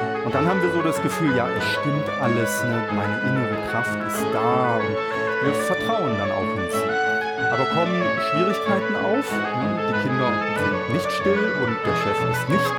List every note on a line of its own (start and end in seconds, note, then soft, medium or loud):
0.00 0.08 A2 medium
0.00 0.29 A2 medium
0.00 0.26 A3 medium
0.00 0.26 C#4 medium
0.00 0.27 E4 medium
0.00 0.14 F#4 medium
0.00 0.16 F#4 medium
0.00 0.15 F#5 loud
0.15 0.22 G#4 medium
0.15 0.32 G#4 medium
0.15 0.32 G#5 medium
0.28 0.40 F#1 medium
0.28 0.40 F#2 medium
0.28 1.55 A3 medium
0.28 1.56 C#4 medium
0.28 0.40 C#4 medium
0.28 1.57 F#4 medium
0.28 0.46 A4 loud
0.28 0.48 A4 loud
0.28 0.48 A5 loud
0.33 0.62 F#2 medium
0.47 0.81 B4 medium
0.47 0.80 B4 medium
0.47 0.79 B5 loud
0.64 0.72 F#1 medium
0.64 0.72 F#2 medium
0.64 0.94 F#2 medium
0.64 0.72 C#4 medium
0.80 0.97 C#5 medium
0.80 0.96 C#5 medium
0.80 0.96 C#6 medium
0.95 1.04 F#1 medium
0.95 1.05 F#2 medium
0.95 1.26 F#2 medium
0.95 1.05 C#4 medium
0.95 1.11 A4 medium
0.95 1.12 A4 medium
0.95 1.12 A5 loud
1.11 1.27 G#4 medium
1.11 1.19 G#4 medium
1.11 1.29 G#5 medium
1.28 1.37 F#1 medium
1.28 1.37 F#2 medium
1.28 1.58 F#2 medium
1.28 1.37 C#4 medium
1.28 1.35 B4 medium
1.28 1.44 B5 loud
1.44 1.59 A4 medium
1.44 1.51 A4 medium
1.44 1.61 A5 loud
1.56 4.11 G#3 medium
1.56 4.12 B3 medium
1.56 4.13 E4 medium
1.56 1.76 B4 medium
1.56 1.76 B4 loud
1.56 1.76 B5 loud
1.61 1.69 G#1 medium
1.61 1.69 G#2 medium
1.61 1.90 G#2 medium
1.61 1.69 E4 medium
1.76 2.09 C#5 medium
1.76 2.07 C#5 medium
1.76 2.08 C#6 loud
1.93 2.01 G#1 medium
1.93 2.01 G#2 medium
1.93 2.22 G#2 medium
1.93 2.01 E4 medium
2.08 2.24 D5 medium
2.08 2.15 D5 medium
2.08 2.25 D6 medium
2.24 2.34 G#1 medium
2.24 2.33 G#2 medium
2.24 2.54 G#2 medium
2.24 2.33 E4 medium
2.24 2.40 C#5 loud
2.24 2.40 C#5 medium
2.24 2.40 C#6 loud
2.40 2.73 B4 medium
2.40 2.72 B4 medium
2.40 2.72 B5 loud
2.57 2.65 G#1 medium
2.57 2.86 G#2 medium
2.57 2.65 G#2 medium
2.57 2.66 E4 medium
2.72 2.90 A4 medium
2.72 2.89 A4 medium
2.72 2.89 A5 loud
2.88 2.98 G#1 medium
2.88 2.97 G#2 medium
2.88 3.18 G#2 medium
2.88 2.98 E4 medium
2.88 3.06 G#4 medium
2.88 3.05 G#4 loud
2.88 3.05 G#5 loud
3.04 3.37 B4 medium
3.04 3.38 B4 medium
3.04 3.37 B5 medium
3.21 3.29 G#1 medium
3.21 3.50 G#2 medium
3.21 3.30 G#2 medium
3.21 3.29 E4 medium
3.37 3.54 A4 medium
3.37 3.53 A4 medium
3.37 3.53 A5 medium
3.52 3.61 G#1 medium
3.52 3.82 G#2 medium
3.52 3.61 G#2 medium
3.52 3.61 E4 medium
3.52 3.68 G#4 medium
3.52 3.69 G#4 medium
3.52 3.69 G#5 loud
3.69 4.02 F#4 medium
3.69 4.01 F#4 medium
3.69 4.01 F#5 medium
3.85 3.93 G#1 medium
3.85 4.14 G#2 medium
3.85 3.93 G#2 medium
3.85 3.94 E4 medium
4.00 4.17 E4 medium
4.00 4.18 E5 medium
4.13 4.25 A1 medium
4.13 5.40 A3 medium
4.13 5.40 C#4 medium
4.13 5.41 E4 medium
4.13 4.31 G#4 loud
4.17 4.46 A2 medium
4.17 4.26 A2 medium
4.17 4.25 C#4 medium
4.17 4.33 G#4 loud
4.17 4.33 G#5 loud
4.31 4.63 A4 medium
4.31 4.65 A4 medium
4.31 4.65 A5 medium
4.49 4.57 A1 medium
4.49 4.58 A2 medium
4.49 4.78 A2 medium
4.49 4.57 C#4 medium
4.64 4.79 B4 medium
4.64 4.81 B4 medium
4.64 4.73 B5 loud
4.79 4.89 A1 medium
4.79 4.90 A2 medium
4.79 5.10 A2 medium
4.79 4.90 C#4 medium
4.79 4.87 C#5 medium
4.79 4.97 C#5 medium
4.79 4.97 C#6 loud
4.96 5.13 A4 medium
4.96 5.14 A5 loud
5.11 5.21 A1 medium
5.11 5.22 A2 medium
5.11 5.43 A2 medium
5.11 5.22 C#4 medium
5.11 5.29 C#5 loud
5.11 5.20 C#6 loud
5.27 5.46 B4 medium
5.27 5.45 B4 medium
5.27 5.37 B5 medium
5.41 6.68 A3 medium
5.41 6.68 D4 medium
5.41 6.69 F#4 medium
5.41 5.61 C#5 loud
5.46 5.54 A1 medium
5.46 5.54 A2 medium
5.46 5.75 A2 medium
5.46 5.54 D4 medium
5.46 5.62 C#5 loud
5.46 5.52 C#6 loud
5.60 5.92 D5 medium
5.60 5.94 D5 loud
5.60 5.93 D6 loud
5.78 5.86 A1 medium
5.78 5.86 A2 medium
5.78 6.07 A2 medium
5.78 5.86 D4 medium
5.93 6.10 E5 medium
5.93 6.00 E5 medium
5.93 6.10 E6 medium
6.08 6.17 A1 medium
6.08 6.17 A2 medium
6.08 6.38 A2 medium
6.08 6.18 D4 medium
6.08 6.27 D5 medium
6.08 6.25 D5 loud
6.08 6.25 D6 loud
6.25 6.57 C#5 medium
6.25 6.57 C#6 loud
6.41 6.49 A1 medium
6.41 6.70 A2 medium
6.41 6.50 A2 medium
6.41 6.49 D4 medium
6.57 6.73 D5 medium
6.57 6.65 D5 medium
6.57 6.64 D6 loud
6.69 6.81 A1 medium
6.69 9.24 A3 medium
6.69 9.25 C#4 medium
6.69 9.25 E4 medium
6.69 6.79 E5 loud
6.73 6.81 A2 medium
6.73 7.03 A2 medium
6.73 6.82 C#4 medium
6.73 6.91 E5 loud
6.73 6.80 E6 loud
6.89 7.21 F#5 loud
6.89 7.21 F#5 medium
6.89 7.21 F#6 loud
7.05 7.13 A1 medium
7.05 7.13 A2 medium
7.05 7.35 A2 medium
7.05 7.14 C#4 medium
7.21 7.38 G#5 loud
7.21 7.29 G#5 medium
7.21 7.28 G#6 loud
7.37 7.46 A1 medium
7.37 7.46 A2 medium
7.37 7.67 A2 medium
7.37 7.46 C#4 medium
7.37 7.44 F#5 loud
7.37 7.53 F#5 loud
7.37 7.54 F#6 loud
7.53 7.85 E5 loud
7.53 7.86 E6 loud
7.70 7.78 A1 medium
7.70 7.78 A2 medium
7.70 7.99 A2 medium
7.70 7.78 C#4 medium
7.86 8.01 D5 loud
7.86 8.03 D5 medium
7.86 8.02 D6 loud
8.01 8.10 A1 medium
8.01 8.10 A2 medium
8.01 8.31 A2 medium
8.01 8.10 C#4 medium
8.01 8.17 C#5 loud
8.01 8.18 C#5 loud
8.01 8.08 C#6 loud
8.17 8.52 E5 loud
8.17 8.49 E5 loud
8.17 8.50 E6 loud
8.34 8.42 A1 medium
8.34 8.42 A2 medium
8.34 8.63 A2 medium
8.34 8.42 C#4 medium
8.50 8.66 D5 loud
8.50 8.65 D5 medium
8.50 8.66 D6 loud
8.65 8.74 A1 medium
8.65 8.73 A2 medium
8.65 8.95 A2 medium
8.65 8.74 C#4 medium
8.65 8.73 C#5 medium
8.65 8.82 C#5 loud
8.65 8.82 C#6 loud
8.81 9.13 B4 loud
8.81 9.14 B4 medium
8.81 9.14 B5 loud
8.98 9.06 A1 medium
8.98 9.06 A2 medium
8.98 9.27 A2 medium
8.98 9.06 C#4 medium
9.14 9.21 A4 medium
9.14 9.30 A4 medium
9.14 9.30 A5 loud
9.26 10.52 B3 medium
9.26 10.52 E4 medium
9.26 9.46 F#5 loud
9.30 9.38 G#1 medium
9.30 9.38 G#2 medium
9.30 9.59 G#2 medium
9.30 9.38 E4 medium
9.30 9.47 F#4 loud
9.30 9.46 F#4 loud
9.45 9.77 G#4 medium
9.45 9.78 G#4 medium
9.45 9.78 G#5 loud
9.61 9.70 G#1 medium
9.61 9.69 G#2 medium
9.61 9.90 G#2 medium
9.61 9.70 E4 medium
9.77 9.92 A4 medium
9.77 9.94 A4 medium
9.77 9.94 A5 loud
9.93 10.01 G#1 medium
9.93 10.02 G#2 medium
9.93 10.23 G#2 medium
9.93 10.02 E4 medium
9.93 10.00 B4 loud
9.93 10.09 B5 loud
10.09 10.42 G#4 loud
10.09 10.41 G#4 loud
10.09 10.41 G#5 loud
10.25 10.33 G#1 medium
10.25 10.33 G#2 medium
10.25 10.55 G#2 medium
10.25 10.34 E4 medium
10.41 10.58 A4 medium
10.41 10.57 A4 medium
10.41 10.58 A5 loud
10.54 10.65 F#1 loud
10.54 10.65 F#2 medium
10.54 11.80 A3 medium
10.54 11.81 D4 medium
10.54 10.73 B4 loud
10.54 10.74 B5 loud
10.58 10.87 F#2 medium
10.58 10.66 D4 medium
10.73 11.04 C#5 medium
10.73 11.05 C#5 medium
10.73 11.06 C#6 loud
10.89 10.97 F#1 medium
10.89 10.97 F#2 medium
10.89 11.19 F#2 medium
10.89 10.98 D4 medium
11.05 11.22 D5 loud
11.05 11.22 D5 medium
11.05 11.22 D6 loud
11.20 11.29 F#1 medium
11.20 11.30 F#2 medium
11.20 11.51 F#2 medium
11.20 11.30 D4 medium
11.20 11.36 C#5 loud
11.20 11.38 C#5 loud
11.20 11.38 C#6 loud
11.36 11.70 B4 loud
11.36 11.69 B4 loud
11.36 11.70 B5 loud
11.54 11.62 F#1 medium
11.54 11.62 F#2 medium
11.54 11.83 F#2 medium
11.54 11.62 D4 medium
11.68 11.86 A4 medium
11.68 11.77 A5 loud
11.82 11.94 E1 loud
11.82 11.94 E2 loud
11.82 12.78 G#3 medium
11.82 12.78 C#4 medium
11.82 12.78 E4 medium
11.82 12.02 G#4 loud
11.82 12.02 G#5 loud
11.87 12.15 E2 medium
11.87 11.95 C#4 medium
12.00 12.33 A4 loud
12.00 12.34 A4 loud
12.00 12.34 A5 loud
12.18 12.26 E1 medium
12.18 12.26 E2 medium
12.18 12.47 E2 medium
12.18 12.27 C#4 medium
12.34 12.50 B4 loud
12.34 12.41 B4 medium
12.34 12.51 B5 loud
12.50 12.59 E1 medium
12.50 12.59 E2 medium
12.50 12.78 E2 medium
12.50 12.59 C#4 medium
12.50 12.56 C#5 loud
12.50 12.68 C#5 loud
12.50 12.66 C#6 loud
12.66 12.78 G#4 medium
12.66 12.78 G#4 loud
12.66 12.78 G#5 loud